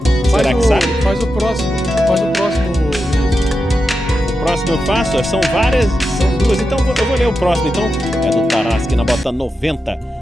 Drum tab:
HH |x-----------x--x--x--x--x-----------x-----------x-----------x-----------x-----------x-----------|x-----------x---x---x---x-----x-----x-----------x-----------x-----------x-----------o-----------|x-----------x--x--x--x--x-----------x-----------x-----------x-----------x-----------x-----------|x-----------x-----------x---x---x---x-----------x-----------x-----x-----x-----------o-----------|
CP |------------------------------------------------x-----------------------------------------------|------------------------------------------------x-----------------------------------x-----------|------------------------------------------------x-----------------------------------------------|------------------------------------------------x-----------------------------------x-----------|
SD |------------------------r-----------------------------------------------------------------------|------------------------r-----------------------------------------------------------------------|------------------------r-----------------------------------------------------------------------|------------------------------------------------------------------r-----------------------------|
BD |o-----------o-----------------------o-----------------------o-----------------------------------|------------------------------------------------------------o-----------o-----------------------|o-----------o-----------------------o-----------------------o-----------------------------------|------------------------------------------------------------o-----------o-----------------------|

HH |x-----------x--x--x--x--x-----------x-----------x-----------x-----------x-----------x-----------|x-----------x---x---x---x-----x-----x-----------x-----------x-----------x-----------o-----------|
CP |------------------------------------------------x-----------------------------------------------|------------------------------------------------x-----------------------------------x-----------|
SD |------------------------r-----------------------------------------------------------------------|------------------------r-----------------------------------------------------------------------|
BD |o-----------o-----------------------o-----------------------o-----------------------------------|------------------------------------------------------------o-----------o-----------------------|